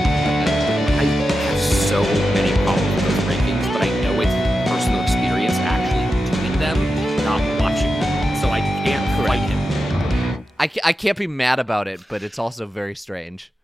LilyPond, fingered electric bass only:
\new Staff \with { instrumentName = "Fingered electric bass" } { \clef bass \time 4/4 \key b \minor \tempo 4 = 143 d,8 d,8 d,8 a,8 d,4 d,8 fis,,8 | g,,4 g,,8 g,,8 g,,8 g,,8 g,,8 g,,8 | b,,4 b,,4 fis,8 b,,8 b,4 | b,,4 fis,8 b,,8 b,,8 b,,8 fis,,8 cis,8 |
d,4 d,4 a,8 d,8 fis,,4 | g,,4 d,8 g,,8 g,,8 g,,8 d,8 a,,8 | b,,8 r2. r8 | }